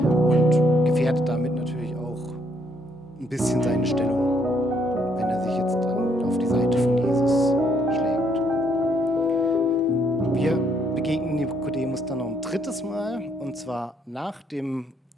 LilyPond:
<<
  \new Staff \with { instrumentName = "Grand piano" } { \time 6/8 \key b \major \tempo 4. = 36 <b,, dis fis b>2. | b,,16 fis,16 fis'16 b'16 dis''16 fis''16 dis''16 fis''16 dis''16 b'16 fis'16 fis,16 | b,,16 b,16 g'16 b'16 e''16 g''16 e''16 g''16 e''16 b'16 g'16 b,16 | <b,, fis, fis b dis' fis'>2. | }
  \new Staff \with { instrumentName = "French horn" } { \time 6/8 \key b \major b4. r4. | dis'8 cis'8 b8 fis4 ais8 | b8 cis'8 dis'8 e'4. | dis'2. | }
>>